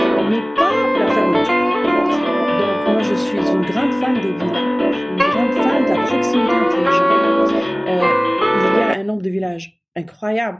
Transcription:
Already playing: clean electric guitar A2 F#3, tonewheel organ G3 A3 B3 C#4 E4, horn section B3 C#4 G4 A4 B4
0.17 upright bass C#2, clean electric guitar A2 F#3
0.30 upright bass D2, clean electric guitar D3 A3
0.56 upright bass D2, clean electric guitar D3 A3, tenor saxophone D5
0.69 upright bass A2, clean electric guitar D3 B3, tenor saxophone C5
0.94 clean electric guitar D3 B3, tonewheel organ F#3 A3 C4 D4 E4, tenor saxophone A4
1.07 upright bass B2, clean electric guitar D3 A3, tenor saxophone C5
1.33 upright bass A2, clean electric guitar D3 A3, tenor saxophone A4
1.45 upright bass F#2, clean electric guitar D3 B3, tenor saxophone F4
1.71 upright bass F#2, clean electric guitar D3 B3, tenor saxophone A4
1.84 upright bass D2, clean electric guitar D3 A3, tonewheel organ F#3 A3 C4 D4 E4, tenor saxophone F4
2.09 clean electric guitar D3 A3
2.14 tenor saxophone D4
2.22 upright bass F#2, clean electric guitar D3 B3, tenor saxophone D4
2.48 upright bass F#2, clean electric guitar D3 B3
2.61 upright bass G2, clean electric guitar D3 A3
2.85 upright bass A2, clean electric guitar D3 A3, tonewheel organ F#3 A3 C4 D4 E4
2.99 upright bass A2, clean electric guitar D3 B3
3.24 upright bass F#2, clean electric guitar D3 B3
3.37 upright bass D2, clean electric guitar D3 A3, tonewheel organ F#3 A3 C4 D4 E4
3.62 upright bass D2, clean electric guitar D3 A3
3.76 upright bass A2, clean electric guitar D3 B3
4.01 clean electric guitar D3 B3
4.15 upright bass B2, clean electric guitar D3 A3
4.40 upright bass A2, clean electric guitar D3 A3, tonewheel organ F#3 A3 C4 D4 E4
4.53 upright bass F#2, clean electric guitar D3 B3
4.79 upright bass F#2, clean electric guitar D3 B3, tonewheel organ F#3 A3 C4 D4 E4
4.93 upright bass D2, clean electric guitar D3 A3
5.18 clean electric guitar D3 A3, tenor saxophone D5
5.30 upright bass F#2, clean electric guitar D3 B3, tenor saxophone C5
5.56 upright bass F#2, clean electric guitar D3 B3, tonewheel organ F#3 A3 C4 D4 E4, tenor saxophone A4
5.69 upright bass G2, clean electric guitar D3 A3, tenor saxophone C5
5.94 upright bass A2, clean electric guitar D3 A3, tenor saxophone A4
6.08 upright bass A2, clean electric guitar D3 B3, tenor saxophone F4
6.33 upright bass F#2, clean electric guitar D3 B3, tenor saxophone A4
6.45 upright bass A1, clean electric guitar A2 E3, horn section B3 C#4 G4 B4, tenor saxophone F4
6.72 upright bass A1, clean electric guitar A2 E3, tenor saxophone C4
6.84 upright bass E2, clean electric guitar A2 F#3, horn section C#4 G4 C#5, tenor saxophone C#4
7.10 clean electric guitar A2 F#3, tonewheel organ G3 A3 B3 C#4 E4
7.23 upright bass F#2, clean electric guitar A2 E3
7.49 upright bass E2, clean electric guitar A2 E3
7.62 upright bass C#2, clean electric guitar A2 F#3
7.86 upright bass C#2, clean electric guitar A2 F#3
7.99 upright bass A1, clean electric guitar A2 E3, horn section B3 C#4 G4 B4, tenor saxophone C5
8.25 clean electric guitar A2 E3
8.38 upright bass C#2, clean electric guitar A2 F#3, horn section B3 C#4 G4 B4, tenor saxophone A4
8.63 upright bass C#2, clean electric guitar A2 F#3, tonewheel organ G3 A3 B3 C#4 E4
8.76 upright bass D2, clean electric guitar A2 E3

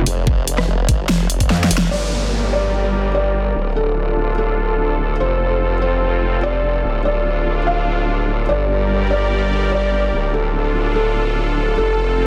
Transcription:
0.06 wobble bass F1, open hi-hat
0.27 kick
0.48 closed hi-hat
0.58 cross-stick, snare
0.68 wobble bass F1
0.89 wobble bass G1, kick, open hi-hat
1.09 wobble bass F1, snare
1.30 closed hi-hat
1.40 kick, closed hi-hat
1.50 wobble bass F2, snare
1.64 snare
1.71 wobble bass F1, open hi-hat
1.78 snare
1.91 wobble bass G1, supersaw synth G3 G4 A#4 D5, felt piano D5, crash, downlifter
2.53 felt piano D5
3.15 felt piano D5
3.56 wobble bass D1, supersaw synth D4 F4 A4
3.76 felt piano A4
4.38 felt piano A4
5.20 wobble bass F1, supersaw synth C4 F4, felt piano C5
5.82 felt piano C5
6.43 felt piano D5
6.84 wobble bass D1, supersaw synth D4 F4
7.05 felt piano D5
7.67 felt piano F5
8.49 wobble bass G1, supersaw synth G3 G4 A#4 D5, felt piano D5
9.11 felt piano D5
9.72 felt piano D5
10.13 wobble bass D1, supersaw synth D4 F4 A4
10.34 felt piano A4
10.95 felt piano A4
11.78 wobble bass F1, supersaw synth C4 F4, felt piano A4

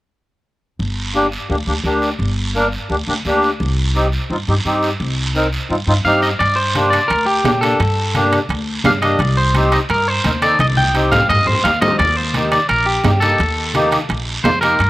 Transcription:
0.79 upright bass G1, long guiro
1.14 accordion A#3 D4 G4, short guiro
1.32 short guiro
1.50 upright bass D2, accordion A#3 D4 G4, long guiro
1.67 upright bass D2, accordion A#3 D4 G4
1.84 upright bass D2, accordion A#3 D4 G4, short guiro
2.02 short guiro
2.19 upright bass G1, long guiro
2.55 accordion A#3 D4 A#4, short guiro
2.72 short guiro
2.90 upright bass D2, accordion A#3 D4 G4, long guiro
3.07 upright bass D2, accordion A#3 D4 G4
3.25 upright bass D2, accordion A#3 D4 G4, short guiro
3.42 short guiro
3.60 upright bass C2, long guiro
3.95 accordion C4 D#4 G4, short guiro
4.12 short guiro
4.30 upright bass G2, accordion C4 D#4 F4, long guiro
4.48 upright bass G2, accordion C4 D#4 G4
4.65 upright bass G2, accordion C4 D#4 G4, short guiro
4.83 short guiro
5.00 upright bass C2, long guiro
5.35 accordion C4 D#4 A#4, short guiro
5.53 short guiro
5.70 upright bass G2, accordion C4 D#4 F4, long guiro
5.87 upright bass G2, accordion C4 D#4 F4
6.05 upright bass G2, accordion C4 D#4 G4, clean electric guitar F5, short guiro
6.22 clean electric guitar D#5, short guiro
6.39 upright bass G2, clean electric guitar D5, high conga, high timbale, long guiro
6.56 clean electric guitar C5
6.75 accordion A#3 D4 G4, high conga, high timbale, short guiro
6.90 clean electric guitar D5, high timbale, short guiro
7.08 upright bass D2, clean electric guitar A#4, high conga, high timbale, long guiro
7.26 clean electric guitar G4
7.44 upright bass A#2, accordion A#3 D4 G4, high conga, high timbale, low timbale, short guiro
7.61 accordion A#3 D4 G4, clean electric guitar A4, high timbale, short guiro
7.79 upright bass G2, high conga, high timbale, long guiro
8.14 accordion A#3 D4 G4, high conga, high timbale, short guiro
8.32 high timbale, short guiro
8.49 upright bass D2, high conga, high timbale, long guiro
8.84 upright bass G2, accordion A#3 D4 G4, clean electric guitar F5, high conga, high timbale, low timbale, short guiro
9.02 accordion A#3 D4 G4, clean electric guitar D#5, high timbale, short guiro
9.19 upright bass C2, clean electric guitar D5, high conga, high timbale, long guiro
9.37 clean electric guitar C5
9.54 accordion C4 D#4 G4, high conga, high timbale, short guiro
9.72 clean electric guitar D#5, high timbale, short guiro
9.89 upright bass G2, clean electric guitar A#4, high conga, high timbale, long guiro
10.08 clean electric guitar C5
10.24 upright bass D#2, accordion C4 D#4 A#4, high conga, high timbale, short guiro
10.42 accordion C4 D#4 A4, clean electric guitar D5, high timbale, short guiro
10.59 upright bass C2, clean electric guitar D#5, high conga, high timbale, long guiro
10.77 clean electric guitar G5, high conga
10.94 accordion C4 D#4 G4, high timbale, short guiro
11.12 clean electric guitar F5, low conga, high timbale, short guiro
11.29 upright bass G2, clean electric guitar D#5, low conga, high timbale, long guiro
11.47 clean electric guitar C5, low conga
11.64 upright bass D#2, accordion C4 D#4 G4, clean electric guitar F5, high timbale, short guiro
11.81 accordion C4 D#4 G4, clean electric guitar D#5, low conga, high timbale, short guiro
11.99 upright bass D#2, clean electric guitar D5, high conga, high timbale, long guiro
12.17 clean electric guitar C5
12.34 accordion A#3 D#4 G4, high conga, high timbale, short guiro
12.52 clean electric guitar D5, high timbale, short guiro
12.69 upright bass A#1, clean electric guitar A#4, high conga, high timbale, long guiro
12.86 clean electric guitar G4
13.04 upright bass G2, accordion A#3 D#4 G4, high conga, high timbale, low timbale, short guiro
13.20 accordion A#3 D#4 G4, clean electric guitar A4, high timbale, short guiro
13.38 upright bass D#2, high conga, high timbale, long guiro
13.74 accordion A#3 D#4 G4, high conga, high timbale, short guiro
13.91 high timbale, short guiro
14.09 upright bass A#1, high conga, high timbale, long guiro
14.44 upright bass F2, accordion A#3 D#4 F4, clean electric guitar C5, high conga, high timbale, low timbale, short guiro
14.61 accordion A#3 D#4 G4, clean electric guitar A#4, high timbale, short guiro
14.79 upright bass G2, high conga, high timbale, long guiro

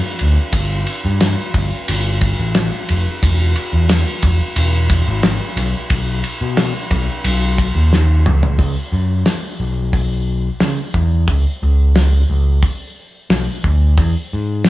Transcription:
0.19 picked electric bass D2, ride
0.53 picked electric bass G1, kick, ride
0.87 ride
1.05 picked electric bass G2
1.21 snare, ride
1.54 picked electric bass G1, kick, ride
1.88 picked electric bass G1, ride
2.21 kick, ride
2.39 picked electric bass A1
2.55 snare, ride
2.89 picked electric bass F1, ride
3.23 picked electric bass E1, kick, ride
3.56 ride
3.73 picked electric bass E2
3.89 snare, ride
4.22 picked electric bass E1, kick, ride
4.56 picked electric bass E1, ride
4.90 kick, ride
5.08 picked electric bass G#1
5.23 snare, ride
5.57 picked electric bass B1, ride
5.90 picked electric bass B1, kick, ride
6.24 ride
6.41 picked electric bass B2
6.57 snare, ride
6.91 picked electric bass B1, kick, ride
7.24 picked electric bass B1, ride
7.58 kick, ride
7.75 picked electric bass D#2
7.93 picked electric bass D#2, snare
8.26 picked electric bass C#2, mid tom
8.43 floor tom
8.59 picked electric bass C#2, kick, open hi-hat
8.92 picked electric bass F#2
9.26 snare, open hi-hat
9.60 picked electric bass B1
9.93 kick, open hi-hat
10.60 picked electric bass C#3, snare, open hi-hat
10.94 picked electric bass E2, kick
11.28 picked electric bass C#2, kick, open hi-hat
11.63 picked electric bass C#2
11.95 snare, open hi-hat
12.30 picked electric bass C#2
12.62 kick, open hi-hat
13.30 picked electric bass B1, snare, open hi-hat
13.64 picked electric bass D2, kick
13.97 picked electric bass E2, kick, open hi-hat
14.33 picked electric bass G#2
14.64 snare, open hi-hat

